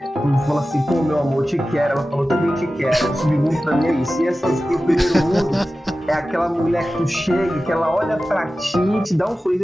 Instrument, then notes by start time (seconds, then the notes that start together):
upright piano
0.00 G4 G5
0.16 A#1 A#2 G#4 G#5
0.33 G#4 G#5
0.52 G#3 A#3 D4
0.71 G4 G5
0.88 F2 F3 F4 D5 F5
1.24 G#3 A#3 D4
1.59 A#1 A#2
1.95 G#3 A#3 D4
2.30 G1 G2 F5 F6
2.48 D#5 D#6
2.66 G3 A#3 D#4
2.85 D5 D6
3.01 G1 G2 D5 D6
3.18 C5 C6
3.36 G3 A#3 D#4
3.55 A#4 A#5
3.71 F2 F3 A4 F5 A5
4.08 C4 D#4 F4 C5 C6
4.43 C2 C3 A4 A5
4.61 G4 G5
4.79 C4 D#4 F4
4.98 A4 A5
5.15 A#1 A#2 A#4 G5 A#5
5.51 A#3 D#4 G4
5.87 D#2 D#3
6.23 A#3 D#4 G4
6.59 A#1 A#2
6.78 C5 C6
6.94 A#3 D4 F4 D5 D6
7.14 D#5 D#6
7.30 F2 F3 F5 F6
7.49 D#5 D#6
7.66 A#3 D4 F4 D5 D6
7.85 C5 C6
8.02 D#2 D#3 A#4 A#5
8.20 C5 C6
8.38 A#3 D#4 G4
8.57 D5 D6
8.74 A#1 A#2 D#5 D#6
8.94 D5 D6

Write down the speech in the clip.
Tu fala assim, pô, meu amor, te quero. Ela falou, também te quero. O submundo pra mim é isso. E essas, e o primeiro mundo é aquela mulher que tu chega, que ela olha pra ti, te dá um sorriso,